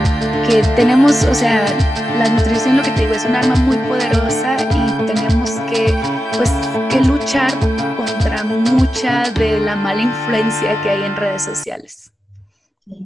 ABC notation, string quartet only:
X:1
M:4/4
L:1/8
Q:"Swing 16ths" 1/4=103
K:Dm
V:1 name="String quartet"
[D,DFA]8- | [D,DFA]8 | [A,^CE]8- | [A,^CE]8 |
[D,DFA]8 |]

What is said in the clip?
que tenemos, o sea, la nutrición, lo que te digo, es un arma muy poderosa y tenemos que, pues, que luchar contra mucha de la mala influencia que hay en redes sociales.